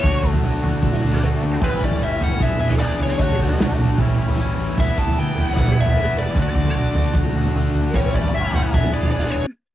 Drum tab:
SD |----------------|----------------|----o-----------|----------------|
T2 |--------oo------|--------oo------|------o-o-------|--------oo------|
FT |o--o--o-o--o----|o--o--o-o--o----|oo-o-oo-o--o----|o--o--o-o--o----|
BD |o-o-----o-------|o-o-----o-------|o-o-----o-------|o-o-----o-------|

SD |----------------|----------------|
T2 |--------oo------|--------oo------|
FT |o--o--o-o--o----|o--o--o-o--o----|
BD |o-o-----o-------|o-o-----o-------|